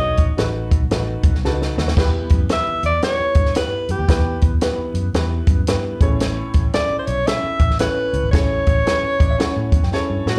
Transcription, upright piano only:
0.00 0.34 B2 medium
0.00 0.30 D#4 medium
0.00 0.27 F#4 medium
0.00 0.27 A4 medium
0.00 0.27 C#5 loud
0.37 0.79 D#4 medium
0.37 0.79 F#4 medium
0.37 0.80 A4 medium
0.37 0.80 B4 loud
0.91 1.33 D#4 medium
0.91 1.33 F#4 medium
0.91 1.33 A4 medium
0.91 1.33 B4 loud
1.45 1.53 D4 medium
1.45 1.86 F#4 medium
1.45 1.87 A4 medium
1.45 1.87 B4 loud
1.45 1.76 A5 medium
1.51 1.89 D#4 medium
1.78 1.96 F#5 medium
1.97 2.80 E3 medium
1.97 2.39 B3 loud
1.97 2.39 E4 medium
1.97 2.39 G4 loud
1.97 2.40 B4 loud
2.49 2.92 B3 medium
2.49 2.92 E4 medium
2.49 2.92 G4 medium
2.49 2.92 B4 medium
3.03 3.45 B3 medium
3.03 3.45 E4 medium
3.03 3.45 G4 medium
3.03 3.46 B4 medium
3.56 3.98 B3 medium
3.56 3.98 E4 medium
3.56 3.98 G4 medium
3.56 3.98 B4 medium
4.08 4.91 E3 medium
4.08 4.50 B3 medium
4.08 4.51 E4 medium
4.08 4.51 G4 medium
4.08 4.51 B4 loud
4.62 5.04 B3 medium
4.62 5.04 E4 medium
4.62 5.04 G4 medium
4.62 5.04 B4 loud
5.15 5.57 B3 medium
5.15 5.57 E4 medium
5.15 5.57 G4 medium
5.15 5.57 B4 loud
5.68 6.01 B3 medium
5.68 6.00 E4 medium
5.68 6.02 G4 medium
5.68 6.02 B4 loud
6.01 6.70 A2 medium
6.01 6.62 C#4 loud
6.01 6.62 E4 medium
6.01 6.63 A4 medium
6.01 6.63 C#5 loud
6.74 7.16 C#4 medium
6.74 7.16 E4 medium
6.74 7.16 A4 medium
6.74 7.17 E5 medium
7.27 7.69 C#4 medium
7.27 7.69 E4 medium
7.27 7.70 A4 medium
7.27 7.70 E5 medium
7.80 8.22 C#4 medium
7.80 8.22 E4 medium
7.80 8.23 A4 medium
7.80 8.23 C#5 medium
8.14 8.83 A2 medium
8.33 8.75 C#4 medium
8.33 8.75 E4 medium
8.33 8.76 A4 medium
8.33 8.76 C#5 loud
8.86 9.28 C#4 medium
8.86 9.28 E4 medium
8.86 9.28 A4 medium
8.86 9.29 B4 medium
9.19 9.29 D5 medium
9.30 9.39 E5 medium
9.38 9.81 C#4 loud
9.38 9.81 E4 medium
9.38 9.81 A4 medium
9.38 9.82 C#5 medium
9.38 9.80 F#5 medium
9.83 9.92 G5 medium
9.93 10.35 C#4 medium
9.93 10.35 E4 medium
9.93 10.35 A4 medium
9.93 10.35 C#5 loud
9.93 10.38 A5 medium

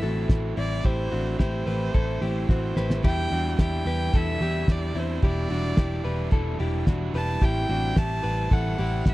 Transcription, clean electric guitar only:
0.03 0.55 F#4 medium
0.03 0.54 A4 medium
0.57 0.85 C4 medium
0.57 0.84 E4 medium
0.85 1.13 E4 medium
0.85 1.11 G4 medium
1.12 1.40 D4 soft
1.12 1.39 F#4 medium
1.39 1.66 E4 medium
1.39 1.66 G4 medium
1.67 1.95 G4 medium
1.67 1.94 B4 medium
1.94 2.21 E4 medium
1.94 2.22 A4 medium
2.22 2.50 E4 medium
2.22 2.49 G4 medium
2.50 2.77 C4 medium
2.50 2.77 F#4 medium
2.77 3.03 G4 medium
2.77 3.04 B4 medium
3.04 3.32 E4 medium
3.04 3.32 G4 medium
3.32 3.59 D4 medium
3.32 3.59 F#4 medium
3.59 3.87 E4 medium
3.59 3.86 G4 medium
3.87 4.14 G4 medium
3.87 4.14 B4 medium
4.15 4.42 E4 medium
4.15 4.41 A4 medium
4.42 4.94 E4 medium
4.42 4.93 G4 medium
4.96 5.23 C4 medium
4.96 5.23 E4 medium
5.23 5.51 E4 medium
5.23 5.50 G4 medium
5.51 5.78 D4 medium
5.51 5.77 F#4 medium
5.78 6.04 E4 medium
5.78 6.04 G4 medium
6.05 6.33 G4 medium
6.05 6.32 B4 medium
6.32 6.60 E4 medium
6.32 6.60 A4 medium
6.60 6.88 E4 medium
6.60 6.87 G4 medium
6.87 7.15 D4 medium
6.87 7.15 F#4 medium
7.15 7.41 G4 medium
7.15 7.42 B4 medium
7.42 7.70 E4 medium
7.42 7.69 G4 loud
7.69 7.97 D4 medium
7.69 7.96 F#4 medium
7.96 8.23 E4 medium
7.96 8.23 G4 medium
8.23 8.51 G4 medium
8.23 8.51 B4 medium
8.51 8.79 E4 medium
8.51 8.79 A4 medium
8.79 9.14 E4 medium
8.79 9.14 G4 medium

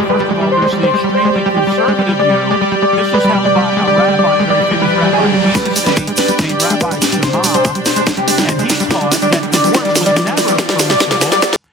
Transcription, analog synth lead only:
0.09 0.21 B4 medium
0.51 0.68 C5 loud
0.83 1.00 C5 medium
1.14 1.31 C5 medium
1.46 1.63 G4 medium
1.77 1.89 C5 medium
2.19 2.36 D5 loud
2.51 2.68 D5 loud
2.82 2.99 D5 loud
3.14 3.30 B4 loud
3.45 3.56 D5 medium
3.87 4.04 D5 loud
4.19 4.35 D5 loud
4.50 4.67 D5 medium
4.82 4.98 B4 medium
5.13 5.24 G#4 medium
5.55 5.72 B4 loud
5.86 6.03 B4 medium
6.18 6.35 B4 medium
6.49 6.66 G4 medium
6.81 6.92 B4 medium
7.23 7.40 C5 loud
7.54 7.71 C5 medium
7.86 8.02 C5 medium
8.17 8.34 G4 loud
8.49 8.60 C5 medium
8.91 9.07 D5 medium
9.22 9.39 D5 medium
9.54 9.70 D5 medium
9.75 9.91 D5 loud
10.06 10.23 D5 medium
10.37 10.54 D5 medium
10.58 10.75 D5 loud
10.90 10.99 D5 loud
11.00 11.17 D5 loud
11.32 11.41 D5 loud
11.42 11.56 D5 loud

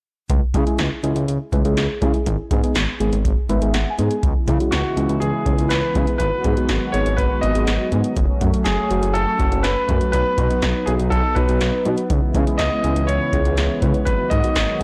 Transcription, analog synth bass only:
0.30 0.40 C#2 loud
0.54 0.64 C#3 loud
0.79 0.89 C#2 loud
1.03 1.14 C#2 medium
1.16 1.26 C#2 loud
1.28 1.38 C#2 loud
1.52 1.63 C#2 medium
1.65 1.75 C#2 medium
1.77 1.87 C#2 loud
2.02 2.12 C#3 loud
2.26 2.37 G#1 loud
2.51 2.61 G#2 loud
2.76 2.86 G#1 medium
3.00 3.10 G#1 medium
3.12 3.23 G#1 loud
3.25 3.35 G#1 loud
3.49 3.60 G#1 loud
3.62 3.72 G#1 loud
3.74 3.84 G#1 loud
3.98 4.09 G#2 loud
4.23 4.33 C#2 loud
4.48 4.58 C#3 loud
4.72 4.83 C#2 loud
4.97 5.07 C#2 medium
5.09 5.19 C#2 medium
5.21 5.32 C#2 medium
5.46 5.56 C#2 medium
5.58 5.69 C#2 medium
5.71 5.81 C#2 medium
5.95 6.05 C#3 loud
6.20 6.30 G#1 loud
6.44 6.55 G#2 medium
6.69 6.79 G#1 loud
6.93 7.04 G#1 medium
7.06 7.16 G#1 medium
7.18 7.28 G#1 medium
7.43 7.53 G#1 medium
7.55 7.65 G#1 loud
7.67 7.78 G#1 loud
7.92 8.02 G#2 loud
8.17 8.27 F#1 loud
8.41 8.51 F#2 medium
8.66 8.76 F#1 loud
8.90 9.01 F#1 loud
9.02 9.13 F#1 medium
9.15 9.25 F#1 loud
9.39 9.50 F#1 medium
9.52 9.62 F#1 medium
9.64 9.74 F#1 loud
9.89 9.99 F#2 loud
10.13 10.24 B1 loud
10.38 10.48 B2 medium
10.62 10.73 B1 loud
10.87 10.97 B1 loud
10.99 11.10 B1 medium
11.12 11.22 B1 loud
11.36 11.46 B1 medium
11.48 11.59 B1 medium
11.61 11.71 B1 loud
11.85 11.96 B2 loud
12.10 12.20 C#2 loud
12.35 12.45 C#3 loud
12.59 12.69 C#2 loud
12.84 12.94 C#2 medium
12.96 13.06 C#2 loud
13.08 13.19 C#2 loud
13.33 13.43 C#2 medium
13.45 13.55 C#2 medium
13.58 13.68 C#2 loud
13.82 13.92 C#3 loud
14.07 14.17 G#1 loud
14.31 14.42 G#2 medium
14.56 14.66 G#1 loud

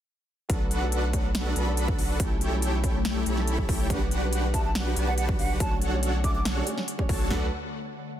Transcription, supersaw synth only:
0.50 1.54 D4 medium
0.50 1.54 F#4 medium
0.50 1.54 A4 medium
0.50 1.54 B4 medium
0.50 1.54 F#5 medium
1.56 1.96 D4 medium
1.56 1.96 F#4 medium
1.56 1.96 A4 medium
1.56 1.96 B4 medium
1.56 1.96 B5 loud
1.99 2.17 D4 medium
1.99 2.17 F#4 medium
1.99 2.17 A4 medium
1.99 2.17 B4 medium
1.99 2.17 F#5 medium
2.20 3.24 E4 medium
2.20 3.24 G4 medium
2.20 3.24 A4 medium
2.20 3.24 C#5 medium
2.20 3.24 G5 medium
3.26 3.66 E4 medium
3.26 3.66 G4 medium
3.26 3.66 A4 medium
3.26 3.66 C#5 medium
3.26 3.66 B5 loud
3.69 3.88 E4 medium
3.69 3.88 G4 medium
3.69 3.88 A4 medium
3.69 3.88 C#5 medium
3.69 3.88 G5 medium
3.90 4.94 D4 medium
3.90 4.94 F#4 medium
3.90 4.94 G4 medium
3.90 4.94 B4 medium
3.90 4.94 F#5 medium
4.96 5.37 D4 medium
4.96 5.37 F#4 medium
4.96 5.37 G4 medium
4.96 5.37 B4 medium
4.96 5.37 A5 loud
5.39 5.58 D4 medium
5.39 5.58 F#4 medium
5.39 5.58 G4 medium
5.39 5.58 B4 medium
5.39 5.58 F#5 medium
5.60 6.64 D4 medium
5.60 6.64 F#4 medium
5.60 6.64 A4 medium
5.60 6.64 C#5 medium
5.60 6.64 F#5 medium
7.09 7.28 D4 medium
7.09 7.28 F#4 medium
7.09 7.28 A4 medium
7.09 7.28 C#5 medium
7.09 7.28 A5 loud
7.31 7.46 D4 medium
7.31 7.46 F#4 medium
7.31 7.47 A4 medium
7.31 7.46 B4 medium
7.31 7.46 F#5 medium

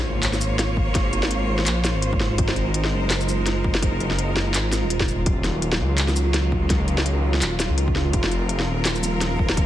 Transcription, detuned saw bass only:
0.05 1.48 G#1 medium
1.49 1.68 G#1 medium
1.67 1.94 A#1 medium
1.95 2.38 G#1 medium
2.39 2.94 G#1 loud
2.92 4.35 F#1 medium
4.36 4.56 F#1 medium
4.54 4.84 G#1 medium
4.83 5.25 D#1 loud
5.26 5.82 D#1 loud
5.80 7.23 C#2 medium
7.24 7.43 C#2 medium
7.42 7.68 D#1 medium
7.70 8.13 C#2 medium
8.14 8.69 F1 loud
8.67 9.65 D#1 medium

